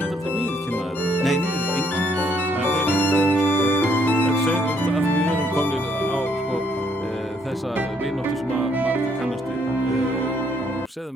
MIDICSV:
0, 0, Header, 1, 4, 480
1, 0, Start_track
1, 0, Key_signature, 0, "major"
1, 0, Tempo, 477707
1, 1, Time_signature, 4, 2, 24, 8
1, 4801, Tempo, 494641
1, 7681, Tempo, 478088
1, 10804, End_track
2, 0, Start_track
2, 0, Title_t, "Violin"
2, 0, Program_c, 0, 40
2, 2, Note_on_c, 0, 91, 93
2, 83, Note_off_c, 0, 91, 0
2, 239, Note_on_c, 0, 88, 86
2, 482, Note_on_c, 0, 86, 92
2, 497, Note_off_c, 0, 88, 0
2, 709, Note_off_c, 0, 86, 0
2, 715, Note_on_c, 0, 84, 100
2, 795, Note_off_c, 0, 84, 0
2, 959, Note_on_c, 0, 89, 103
2, 1190, Note_on_c, 0, 88, 109
2, 1205, Note_off_c, 0, 89, 0
2, 1440, Note_on_c, 0, 89, 123
2, 1455, Note_off_c, 0, 88, 0
2, 1919, Note_on_c, 0, 93, 119
2, 1935, Note_off_c, 0, 89, 0
2, 2163, Note_off_c, 0, 93, 0
2, 2169, Note_on_c, 0, 90, 111
2, 2393, Note_off_c, 0, 90, 0
2, 2399, Note_on_c, 0, 88, 113
2, 2479, Note_off_c, 0, 88, 0
2, 2634, Note_on_c, 0, 86, 120
2, 2890, Note_on_c, 0, 89, 127
2, 2905, Note_off_c, 0, 86, 0
2, 3132, Note_on_c, 0, 88, 114
2, 3147, Note_off_c, 0, 89, 0
2, 3371, Note_off_c, 0, 88, 0
2, 3384, Note_on_c, 0, 86, 127
2, 3854, Note_on_c, 0, 84, 127
2, 3869, Note_off_c, 0, 86, 0
2, 4094, Note_on_c, 0, 88, 116
2, 4109, Note_off_c, 0, 84, 0
2, 4328, Note_off_c, 0, 88, 0
2, 4332, Note_on_c, 0, 86, 120
2, 4680, Note_off_c, 0, 86, 0
2, 4695, Note_on_c, 0, 84, 99
2, 4786, Note_off_c, 0, 84, 0
2, 4792, Note_on_c, 0, 83, 111
2, 4870, Note_off_c, 0, 83, 0
2, 5042, Note_on_c, 0, 81, 108
2, 5290, Note_on_c, 0, 83, 113
2, 5304, Note_off_c, 0, 81, 0
2, 5521, Note_off_c, 0, 83, 0
2, 5525, Note_on_c, 0, 86, 106
2, 5756, Note_off_c, 0, 86, 0
2, 5764, Note_on_c, 0, 86, 94
2, 6240, Note_on_c, 0, 84, 77
2, 6254, Note_off_c, 0, 86, 0
2, 7446, Note_off_c, 0, 84, 0
2, 7693, Note_on_c, 0, 79, 87
2, 7773, Note_off_c, 0, 79, 0
2, 7944, Note_on_c, 0, 76, 70
2, 8024, Note_off_c, 0, 76, 0
2, 8178, Note_on_c, 0, 74, 65
2, 8258, Note_off_c, 0, 74, 0
2, 8429, Note_on_c, 0, 72, 73
2, 8510, Note_off_c, 0, 72, 0
2, 8675, Note_on_c, 0, 76, 74
2, 8755, Note_off_c, 0, 76, 0
2, 8911, Note_on_c, 0, 74, 68
2, 9160, Note_on_c, 0, 71, 77
2, 9175, Note_off_c, 0, 74, 0
2, 9380, Note_off_c, 0, 71, 0
2, 9386, Note_on_c, 0, 72, 97
2, 10804, Note_off_c, 0, 72, 0
2, 10804, End_track
3, 0, Start_track
3, 0, Title_t, "Grand piano"
3, 0, Program_c, 1, 0
3, 0, Control_c, 1, 64, 127
3, 3, Note_on_c, 1, 40, 72
3, 22, Control_c, 1, 64, 0
3, 170, Control_c, 1, 64, 127
3, 239, Note_off_c, 1, 40, 0
3, 248, Note_on_c, 1, 60, 54
3, 251, Note_on_c, 1, 67, 52
3, 256, Note_on_c, 1, 72, 63
3, 691, Note_off_c, 1, 60, 0
3, 693, Note_off_c, 1, 67, 0
3, 695, Note_off_c, 1, 72, 0
3, 729, Note_on_c, 1, 60, 58
3, 732, Note_on_c, 1, 67, 60
3, 736, Note_on_c, 1, 72, 62
3, 947, Note_off_c, 1, 60, 0
3, 948, Note_off_c, 1, 67, 0
3, 950, Note_off_c, 1, 72, 0
3, 970, Note_on_c, 1, 41, 78
3, 990, Control_c, 1, 64, 0
3, 1154, Control_c, 1, 64, 127
3, 1205, Note_off_c, 1, 41, 0
3, 1210, Note_on_c, 1, 60, 61
3, 1214, Note_on_c, 1, 69, 60
3, 1217, Note_on_c, 1, 72, 66
3, 1656, Note_off_c, 1, 60, 0
3, 1658, Note_off_c, 1, 69, 0
3, 1660, Note_off_c, 1, 72, 0
3, 1687, Note_on_c, 1, 60, 65
3, 1693, Note_on_c, 1, 69, 67
3, 1696, Note_on_c, 1, 72, 66
3, 1909, Note_off_c, 1, 60, 0
3, 1912, Note_off_c, 1, 69, 0
3, 1914, Note_off_c, 1, 72, 0
3, 1932, Note_on_c, 1, 42, 87
3, 1958, Control_c, 1, 64, 0
3, 2099, Control_c, 1, 64, 127
3, 2169, Note_off_c, 1, 42, 0
3, 2177, Note_on_c, 1, 62, 69
3, 2180, Note_on_c, 1, 69, 69
3, 2188, Note_on_c, 1, 72, 68
3, 2618, Note_off_c, 1, 62, 0
3, 2620, Note_off_c, 1, 69, 0
3, 2624, Note_off_c, 1, 72, 0
3, 2651, Note_on_c, 1, 62, 68
3, 2652, Note_on_c, 1, 69, 71
3, 2657, Note_on_c, 1, 72, 81
3, 2870, Note_off_c, 1, 62, 0
3, 2871, Note_off_c, 1, 69, 0
3, 2873, Note_off_c, 1, 72, 0
3, 2883, Note_on_c, 1, 43, 101
3, 2917, Control_c, 1, 64, 0
3, 3055, Control_c, 1, 64, 127
3, 3121, Note_off_c, 1, 43, 0
3, 3129, Note_on_c, 1, 62, 75
3, 3129, Note_on_c, 1, 67, 67
3, 3133, Note_on_c, 1, 71, 81
3, 3565, Note_off_c, 1, 62, 0
3, 3565, Note_off_c, 1, 67, 0
3, 3567, Note_off_c, 1, 71, 0
3, 3600, Note_on_c, 1, 62, 76
3, 3602, Note_on_c, 1, 67, 67
3, 3602, Note_on_c, 1, 71, 77
3, 3817, Note_off_c, 1, 62, 0
3, 3818, Note_off_c, 1, 67, 0
3, 3818, Note_off_c, 1, 71, 0
3, 3836, Note_on_c, 1, 45, 97
3, 3866, Control_c, 1, 64, 0
3, 4022, Control_c, 1, 64, 127
3, 4072, Note_off_c, 1, 45, 0
3, 4077, Note_on_c, 1, 57, 70
3, 4083, Note_on_c, 1, 64, 71
3, 4088, Note_on_c, 1, 69, 74
3, 4519, Note_off_c, 1, 57, 0
3, 4522, Note_off_c, 1, 64, 0
3, 4524, Note_off_c, 1, 69, 0
3, 4557, Note_on_c, 1, 57, 63
3, 4564, Note_on_c, 1, 64, 70
3, 4566, Note_on_c, 1, 69, 73
3, 4776, Note_off_c, 1, 57, 0
3, 4780, Note_off_c, 1, 64, 0
3, 4781, Note_off_c, 1, 69, 0
3, 4799, Note_on_c, 1, 41, 85
3, 4821, Control_c, 1, 64, 0
3, 5001, Control_c, 1, 64, 127
3, 5029, Note_off_c, 1, 41, 0
3, 5038, Note_on_c, 1, 57, 59
3, 5047, Note_on_c, 1, 62, 60
3, 5050, Note_on_c, 1, 69, 63
3, 5251, Note_off_c, 1, 57, 0
3, 5256, Note_off_c, 1, 62, 0
3, 5258, Note_off_c, 1, 69, 0
3, 5277, Note_on_c, 1, 43, 79
3, 5295, Control_c, 1, 64, 0
3, 5447, Control_c, 1, 64, 127
3, 5507, Note_off_c, 1, 43, 0
3, 5512, Note_on_c, 1, 57, 58
3, 5518, Note_on_c, 1, 65, 51
3, 5524, Note_on_c, 1, 67, 55
3, 5729, Note_off_c, 1, 57, 0
3, 5733, Note_off_c, 1, 65, 0
3, 5736, Note_off_c, 1, 67, 0
3, 5754, Note_on_c, 1, 36, 65
3, 5773, Control_c, 1, 64, 0
3, 5911, Control_c, 1, 64, 127
3, 5989, Note_off_c, 1, 36, 0
3, 5991, Note_on_c, 1, 55, 46
3, 5995, Note_on_c, 1, 64, 52
3, 5995, Note_on_c, 1, 67, 54
3, 6441, Note_off_c, 1, 55, 0
3, 6443, Note_off_c, 1, 64, 0
3, 6443, Note_off_c, 1, 67, 0
3, 6481, Note_on_c, 1, 55, 51
3, 6482, Note_on_c, 1, 64, 47
3, 6484, Note_on_c, 1, 67, 58
3, 6700, Note_off_c, 1, 55, 0
3, 6700, Note_off_c, 1, 64, 0
3, 6701, Note_off_c, 1, 67, 0
3, 6725, Note_on_c, 1, 43, 56
3, 6958, Note_off_c, 1, 43, 0
3, 6962, Note_on_c, 1, 55, 53
3, 6966, Note_on_c, 1, 64, 54
3, 6970, Note_on_c, 1, 67, 56
3, 7406, Note_off_c, 1, 55, 0
3, 7408, Note_off_c, 1, 64, 0
3, 7410, Note_off_c, 1, 67, 0
3, 7451, Note_on_c, 1, 55, 51
3, 7453, Note_on_c, 1, 64, 50
3, 7457, Note_on_c, 1, 67, 58
3, 7663, Note_off_c, 1, 55, 0
3, 7664, Note_off_c, 1, 64, 0
3, 7666, Note_off_c, 1, 67, 0
3, 7692, Note_on_c, 1, 36, 69
3, 7704, Control_c, 1, 64, 0
3, 7820, Note_on_c, 1, 64, 52
3, 7887, Control_c, 1, 64, 127
3, 7943, Note_on_c, 1, 67, 51
3, 8006, Note_off_c, 1, 64, 0
3, 8062, Note_on_c, 1, 64, 56
3, 8128, Note_off_c, 1, 67, 0
3, 8180, Note_on_c, 1, 62, 47
3, 8248, Note_off_c, 1, 64, 0
3, 8295, Note_off_c, 1, 62, 0
3, 8297, Note_on_c, 1, 64, 54
3, 8414, Note_on_c, 1, 62, 44
3, 8487, Note_off_c, 1, 64, 0
3, 8532, Note_on_c, 1, 64, 54
3, 8533, Note_off_c, 1, 62, 0
3, 8627, Note_off_c, 1, 36, 0
3, 8652, Note_off_c, 1, 64, 0
3, 8656, Note_on_c, 1, 36, 67
3, 8671, Control_c, 1, 64, 0
3, 8773, Note_on_c, 1, 65, 54
3, 8821, Control_c, 1, 64, 127
3, 8890, Note_on_c, 1, 67, 53
3, 8964, Note_off_c, 1, 65, 0
3, 9007, Note_on_c, 1, 65, 46
3, 9083, Note_off_c, 1, 67, 0
3, 9129, Note_on_c, 1, 64, 45
3, 9202, Note_off_c, 1, 65, 0
3, 9250, Note_off_c, 1, 64, 0
3, 9250, Note_on_c, 1, 65, 43
3, 9373, Note_on_c, 1, 64, 48
3, 9444, Note_off_c, 1, 65, 0
3, 9491, Note_on_c, 1, 65, 57
3, 9493, Note_off_c, 1, 64, 0
3, 9587, Note_off_c, 1, 36, 0
3, 9613, Note_off_c, 1, 65, 0
3, 9614, Note_on_c, 1, 36, 67
3, 9631, Control_c, 1, 64, 0
3, 9729, Note_on_c, 1, 64, 56
3, 9776, Control_c, 1, 64, 127
3, 9847, Note_on_c, 1, 67, 49
3, 9922, Note_off_c, 1, 64, 0
3, 9962, Note_on_c, 1, 64, 51
3, 10041, Note_off_c, 1, 67, 0
3, 10083, Note_on_c, 1, 62, 48
3, 10157, Note_off_c, 1, 64, 0
3, 10197, Note_on_c, 1, 64, 53
3, 10206, Note_off_c, 1, 62, 0
3, 10323, Note_on_c, 1, 62, 50
3, 10393, Note_off_c, 1, 64, 0
3, 10445, Note_off_c, 1, 62, 0
3, 10448, Note_on_c, 1, 64, 52
3, 10538, Note_off_c, 1, 36, 0
3, 10561, Note_on_c, 1, 43, 59
3, 10637, Note_off_c, 1, 64, 0
3, 10683, Note_on_c, 1, 64, 58
3, 10754, Note_off_c, 1, 43, 0
3, 10804, Note_off_c, 1, 64, 0
3, 10804, End_track
4, 0, Start_track
4, 0, Title_t, "Cello"
4, 0, Program_c, 2, 42
4, 975, Note_on_c, 2, 69, 89
4, 1424, Note_off_c, 2, 69, 0
4, 1452, Note_on_c, 2, 67, 87
4, 1923, Note_off_c, 2, 67, 0
4, 1929, Note_on_c, 2, 66, 107
4, 2874, Note_off_c, 2, 66, 0
4, 2894, Note_on_c, 2, 62, 104
4, 3833, Note_on_c, 2, 60, 104
4, 3848, Note_off_c, 2, 62, 0
4, 4792, Note_off_c, 2, 60, 0
4, 4799, Note_on_c, 2, 62, 99
4, 5264, Note_off_c, 2, 62, 0
4, 5276, Note_on_c, 2, 64, 79
4, 5740, Note_off_c, 2, 64, 0
4, 5746, Note_on_c, 2, 64, 73
4, 7408, Note_off_c, 2, 64, 0
4, 7694, Note_on_c, 2, 67, 95
4, 7774, Note_off_c, 2, 67, 0
4, 7933, Note_on_c, 2, 64, 81
4, 8013, Note_off_c, 2, 64, 0
4, 8178, Note_on_c, 2, 62, 97
4, 8258, Note_off_c, 2, 62, 0
4, 8417, Note_on_c, 2, 60, 90
4, 8650, Note_off_c, 2, 60, 0
4, 8667, Note_on_c, 2, 64, 91
4, 8889, Note_on_c, 2, 62, 76
4, 8904, Note_off_c, 2, 64, 0
4, 9130, Note_off_c, 2, 62, 0
4, 9136, Note_on_c, 2, 59, 77
4, 9217, Note_off_c, 2, 59, 0
4, 9375, Note_on_c, 2, 60, 94
4, 10804, Note_off_c, 2, 60, 0
4, 10804, End_track
0, 0, End_of_file